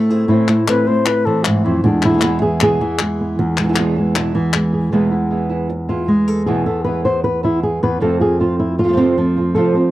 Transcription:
Already playing: nylon-string guitar A2 A3 E4 A4
0.09 nylon-string guitar A3 C4 E4 G#4
0.28 nylon-string guitar A2 E3 A3 C4 E4
0.48 nylon-string guitar A3 C4 E4, clap
0.67 nylon-string guitar E3 A3 C4 E4, flute B4, clap
0.87 nylon-string guitar A3 C4 E4, flute C5
1.06 flute B4, muted nylon-string guitar stroke, clap
1.25 nylon-string guitar E3 A3 C4 E4, flute A4
1.44 nylon-string guitar G#2, flute E4, clap
1.65 nylon-string guitar F2 A3 C4 E4
1.84 nylon-string guitar E2 E3 G#3 D4, muted nylon-string guitar stroke
2.02 nylon-string guitar E3 G#3 B3 E4, clap
2.09 nylon-string guitar B2 E3 G#3 B3 E4
2.13 nylon-string guitar B2 E3 G#3 B3 E4
2.18 nylon-string guitar B2 E3 G#3 B3 E4, clap
2.22 nylon-string guitar E2 B2 E3 G#3 B3 E4
2.42 nylon-string guitar E3 G#3 B3 E4 G#4
2.60 nylon-string guitar E2 B2 E3 G#3 B3 E4 G#4, clap
2.81 nylon-string guitar E3 G#3 B3 E4
2.99 nylon-string guitar G#3, muted nylon-string guitar stroke, clap
3.21 nylon-string guitar B3
3.39 nylon-string guitar E2, muted nylon-string guitar stroke
3.57 nylon-string guitar E3 G#3 B3 E4, clap
3.64 nylon-string guitar B2 E3 G#3 B3 E4
3.68 nylon-string guitar B2 E3 G#3 B3 E4
3.73 nylon-string guitar B2 E3 G#3 B3 E4, clap
3.77 nylon-string guitar E2 B2 E3 G#3 B3 E4
3.96 nylon-string guitar E3 G#3 B3 E4
4.16 nylon-string guitar E2 B2 E3 G#3 B3 E4, clap
4.35 nylon-string guitar E3 G#3 B3 E4
4.53 nylon-string guitar G#3, muted nylon-string guitar stroke, clap
4.73 nylon-string guitar G#4
4.92 nylon-string guitar E2 B2 E3 G#3 B3 E4 B4
5.11 nylon-string guitar E3 G#3 B3 E4
5.30 nylon-string guitar E3 G#3 B3 E4
5.49 nylon-string guitar E3 G#3 B3 E4
5.69 muted nylon-string guitar stroke
5.89 nylon-string guitar E3 G#3 B3 E4 F4
6.07 nylon-string guitar G#3 G#4
6.28 nylon-string guitar A4
6.46 nylon-string guitar E2 B2 E3 G#3 B3 E4 G#4
6.66 nylon-string guitar E3 G#3 B3 E4 A4
6.84 nylon-string guitar E3 G#3 B3 E4 B4
7.05 nylon-string guitar E3 G#3 B3 E4 C5
7.24 nylon-string guitar B4, muted nylon-string guitar stroke
7.43 nylon-string guitar E3 G#3 B3 E4
7.63 nylon-string guitar G#4
7.83 nylon-string guitar E2 B4
8.00 nylon-string guitar F2 C3 F3 A3 C4 F4 A4
8.20 nylon-string guitar F3 A3 C4 F4 G#4
8.40 nylon-string guitar F3 A3 C4 F4
8.60 nylon-string guitar E4
8.78 nylon-string guitar F4, muted nylon-string guitar stroke
8.84 nylon-string guitar C3 F3 A3 C4 F4
8.88 nylon-string guitar C3 F3 A3 C4 F4
8.92 nylon-string guitar C3 F3 A3 C4 F4
8.97 nylon-string guitar F2 C3 F3 A3 C4 F4
9.17 nylon-string guitar F3 A3 C4 F4
9.36 nylon-string guitar F3 A3 C4 F4
9.55 nylon-string guitar F2 C3 F3 A3 C4 F4 A4
9.74 nylon-string guitar F3 A3 C4 F4

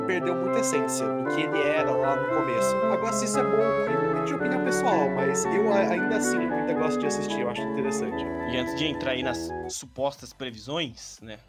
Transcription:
Already playing: bassoon A2, french horn C4
0.08 clarinet A4, flute A5
0.21 bassoon C3, clarinet G4, oboe E5, flute G5
0.46 clarinet C5, oboe E5, flute C6
0.72 bassoon C3, clarinet A4, oboe E5, flute A5
0.98 clarinet G4, oboe E5, flute G5
1.25 bassoon D3, french horn D4, clarinet F4, oboe B4, flute F5
1.52 clarinet G4, oboe B4, flute G5
1.77 bassoon C3, clarinet A4, oboe E5, flute A5
2.03 clarinet B4, oboe E5, flute B5
2.29 bassoon C3, french horn E4, clarinet C5, oboe E5, flute C6
2.56 french horn G3, oboe E5
2.82 bassoon C3, french horn A3, oboe E5
3.07 french horn G#3, oboe E5
3.34 bassoon C#3, clarinet G#4, oboe E5, flute G#5
3.60 clarinet C#5, oboe E5, flute C#6
3.87 bassoon C#3, french horn E3, clarinet A4, oboe E5, flute A5
4.14 clarinet G#4, oboe E5, flute G#5
4.39 bassoon D3, french horn F#3, clarinet D4, flute D5, oboe F#5
4.66 clarinet F#4, flute F#5, oboe F#5
4.91 bassoon C#3, clarinet E4, flute E5, oboe A5
5.17 clarinet A4, oboe A5, flute A5
5.44 bassoon C#3, french horn A3, clarinet F#4, flute F#5, oboe A5
5.71 clarinet E4, flute E5, oboe A5
5.97 bassoon D3, french horn B3, clarinet D4, flute D5, oboe F#5
6.23 clarinet F#4, oboe F#5, flute F#5
6.37 clarinet E4, flute E5
6.50 bassoon D3, french horn B3, clarinet D4, flute D5, oboe G#5
6.76 clarinet G#4, oboe G#5, flute G#5
7.03 bassoon D3, french horn G#3, clarinet F#4, flute F#5, oboe G#5
7.29 clarinet E4, flute E5, oboe G#5
7.56 bassoon C#3, french horn A3, clarinet E4, flute E5, oboe A5
7.84 clarinet G#4, flute G#5, oboe A5
7.98 clarinet F#4, flute F#5
8.11 bassoon E2, french horn C#4, clarinet E4, flute E5, oboe A5
8.39 oboe A5
8.67 bassoon E2, french horn C#4, oboe A5
8.94 french horn D4, oboe A5
9.21 bassoon E2, french horn E4, oboe G#5
9.48 french horn F#4, oboe G#5
9.62 french horn F#4, flute F#5

